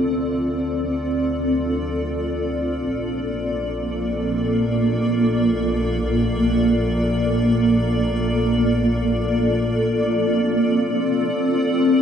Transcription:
Already playing: double bass section D2, ambient pad C4 F4 A4 D5
2.84 double bass section A#1, ambient pad A#3
9.86 ambient pad C4

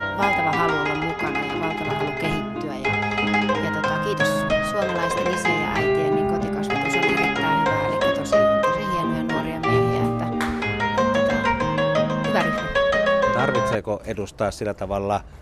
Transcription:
Already playing: nylon-string guitar G2, mandolin A#4
0.20 nylon-string guitar C4 E4 G5, mandolin G#4
0.53 nylon-string guitar C4 E4 G4, mandolin G4
0.69 mandolin A#4
0.85 nylon-string guitar F2, mandolin G#4
0.95 mandolin G#4
1.02 mandolin G#4
1.09 mandolin G#4
1.19 nylon-string guitar G#3 D#4 F4, mandolin G#4
1.27 mandolin G#4
1.35 mandolin G#4
1.42 mandolin G#4
1.50 nylon-string guitar G#3 D#4, mandolin G#4
1.54 nylon-string guitar F4, mandolin G#4
1.63 mandolin G#4
1.70 mandolin G#4
1.77 mandolin G#4
1.85 nylon-string guitar C3, mandolin G#4
1.90 mandolin G#4
2.00 mandolin G#4
2.07 mandolin G#4
2.17 mandolin G#4
2.22 nylon-string guitar G#3 D#4 F4, mandolin G#4
2.31 mandolin G#4
2.55 nylon-string guitar G#3 D#4 F4
2.84 nylon-string guitar G#2, mandolin G#4
2.93 mandolin G#4
3.02 mandolin G#4
3.11 mandolin G#4
3.18 mandolin G#4
3.22 nylon-string guitar G#3 C4 D#4
3.27 mandolin G#4
3.34 mandolin G#4
3.42 mandolin G#4
3.49 mandolin C5
3.53 nylon-string guitar G#3 C4 D#4, mandolin A#4
3.84 nylon-string guitar D#3, mandolin C5
4.19 nylon-string guitar C3 G#3 D#4, mandolin C#5
4.49 nylon-string guitar G#3 C4 D#4, mandolin D#5
4.81 nylon-string guitar F2, mandolin C5
4.89 mandolin C5
4.95 mandolin C5
5.03 mandolin C5
5.11 nylon-string guitar F3, mandolin C5
5.15 nylon-string guitar G#3 F4, mandolin C5
5.26 mandolin C5
5.33 mandolin C5
5.45 nylon-string guitar G#3 F4, mandolin G#4
5.76 nylon-string guitar C3, mandolin G4
6.11 nylon-string guitar G3 G#3 F4
6.40 nylon-string guitar G3 G#3 F4
6.70 nylon-string guitar C#3, mandolin G#4
6.76 mandolin G#4
6.85 mandolin G#4
6.93 mandolin G#4
7.03 nylon-string guitar G#3, mandolin G#4
7.07 nylon-string guitar C#4 F4, mandolin G#4
7.17 mandolin G#4
7.24 mandolin G#4
7.36 nylon-string guitar G#3 C#4 F4, mandolin A#4
7.66 nylon-string guitar G#2, mandolin C5
8.01 nylon-string guitar G#3 C#4 F4, mandolin C#5
8.32 nylon-string guitar G#3 C#4 F4, mandolin D#5
8.63 mandolin C5
8.67 nylon-string guitar D#3
9.03 nylon-string guitar A#3 D#4 G4
9.29 mandolin A#4
9.34 nylon-string guitar A#3 D#4 G4
9.63 nylon-string guitar A#2, mandolin G4
10.00 nylon-string guitar A#3 D#4 G4
10.32 nylon-string guitar A#3 D#4 G4
10.62 nylon-string guitar G#2, mandolin G#4
10.80 mandolin A#4
10.98 nylon-string guitar G#3 A#3 C4, mandolin C5
11.15 mandolin C#5
11.30 nylon-string guitar G#3 A#3 C4, mandolin C5
11.44 mandolin A#4 C5
11.60 nylon-string guitar D#3, mandolin C5
11.78 mandolin C#5
11.95 nylon-string guitar G#3 A#3 C4, mandolin D#5
12.10 mandolin C5
12.24 nylon-string guitar G#3 A#3 C4, mandolin C#5
12.40 mandolin D#5
12.58 nylon-string guitar F2, mandolin C5
12.75 mandolin C#5
12.92 nylon-string guitar F3 G#3 C4, mandolin D#5
13.06 mandolin C#5
13.22 nylon-string guitar F3 G#3 C4, mandolin C5
13.39 mandolin A#4
13.55 nylon-string guitar C3, mandolin C5

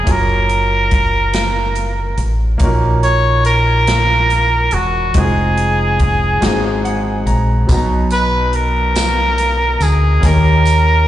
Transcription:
Already playing: trumpet G#4
0.03 fingered electric bass F#1, grand piano A#3 C#4 F4, kick, closed hi-hat
0.09 grand piano F#4 A#4, trumpet A#4
0.49 closed hi-hat
0.91 kick, closed hi-hat
1.34 snare, closed hi-hat
1.75 closed hi-hat
2.18 fingered electric bass A1, closed hi-hat
2.58 fingered electric bass A#1, grand piano A#3 C#4 D#4, kick, closed hi-hat
2.62 grand piano A#2 F#4 A#4
3.03 trumpet C#5, closed hi-hat
3.45 trumpet A#4, closed hi-hat
3.87 snare, closed hi-hat
4.30 closed hi-hat
4.71 fingered electric bass E1, trumpet F#4, closed hi-hat
5.14 fingered electric bass F1, grand piano G#3 C4 D#4 F4 F#4, trumpet G#4, kick, closed hi-hat
5.24 grand piano G#4
5.57 closed hi-hat
6.00 kick, closed hi-hat
6.41 fingered electric bass G#1, grand piano G#2 G#3 A#3 D#4 F#4 G#4, snare, closed hi-hat
6.48 grand piano C4
6.85 grand piano F#5, closed hi-hat
7.26 fingered electric bass A#1, grand piano A#5, closed hi-hat
7.67 fingered electric bass B1, grand piano B2 F#3 B3 D#4, kick, closed hi-hat, tambourine
7.73 grand piano F#4 A#5
8.11 trumpet B4, closed hi-hat, tambourine
8.53 trumpet A#4, closed hi-hat
8.96 snare, closed hi-hat, tambourine
9.38 closed hi-hat
9.80 fingered electric bass D2, trumpet G#4, closed hi-hat, tambourine
10.20 fingered electric bass D#2, grand piano D#3 A#3 C#4, kick, closed hi-hat, tambourine
10.24 grand piano D#4 G4 A#4, trumpet A#4
10.65 closed hi-hat, tambourine

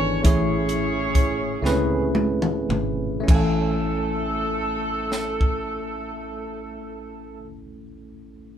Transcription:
Already playing: fingered electric bass G#1, tine electric piano B3 D4 E4 G#4 A4 C#5, horn section C#4 C#5
0.23 fingered electric bass A1, tine electric piano A2 A3 C#4 E4 G#4, horn section C#4 E4 G#4 C#5, kick, closed hi-hat
0.28 tine electric piano C#5
0.69 closed hi-hat
1.15 kick, closed hi-hat
1.62 fingered electric bass C#2, tine electric piano A3 C4 E4 G#4, snare
1.66 tine electric piano C#4 B4
2.15 high tom
2.42 mid tom
2.69 fingered electric bass G#1, mid tom
3.20 tine electric piano A3 C#4
3.27 tine electric piano A1 E4 G#5, fingered electric bass A1, horn section A3 A4, kick, crash
3.35 tine electric piano A4
5.12 snare
5.41 kick

